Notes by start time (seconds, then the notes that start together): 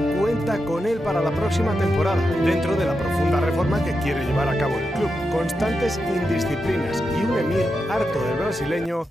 Already playing: D2 D3 A3 D4 D5 F5 A5
0.07 F5 A5
0.29 A1 A2
0.52 F5 A5
0.76 F5 A5
0.96 D2 D3 D4 D5
1.30 E2 E3 E4 E5
1.41 F2 F3 F4 F5
1.63 G2 G3 G4 G5
2.08 F2 F3 F4 F5
2.29 E2 E3 E4 E5
2.73 C#2 C#3 C#4 C#5
2.95 F2 F3 F4 F5
3.39 E2 E3 E4 E5
3.61 D2 D3 F3 D4 F4 D5 F5 A5
3.84 A3 D4 D5
3.94 F4 F5
4.05 F3 F4 G4 F5 G5
4.27 C#2 G3 E4 G4 A4 C#5 E5 A5
4.50 A3 A4 E5
4.70 G3 G4 C#5 G5
4.92 D2 D3 F3 F4 D5 F5 A5
5.15 A3 D4 F5
5.36 F3 D4 F4 D5
5.57 D2 A3 D4 G4 F5 G5
5.80 F3 F4 D5
6.00 A3 D4 F4 F5
6.21 G1 G3 A#3 E4 G4 E5 G5
6.44 G1 A#3 G4 E5 G5
6.65 G1 A#3 G4 A#4 E5 A#5
6.85 G1 G3 A#3 G4 A#4 E5 G5 A#5
7.08 G1 A#3 G4 E5
7.30 G1 A#3 G4 C5 E5 C6
7.51 A1 A3 C#4 G4 C#5 E5 G5 C#6
7.73 A1 C#4 G4 D5 E5 D6
7.95 A1 C#4 G4 C#5 E5 C#6
8.16 A1 A3 C#4 G4 A4 C#5 E5 G5 A5
8.38 A1 C#4 G4 E5
8.59 A1 C#4 G4 E5 G5
8.81 A#1 F3 A#3 D4 F4 D5 F5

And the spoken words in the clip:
cuenta con él para la próxima temporada, dentro de la profunda reforma que quiere llevar a cabo el club. Constantes indisciplinas y un emir harto del brasileño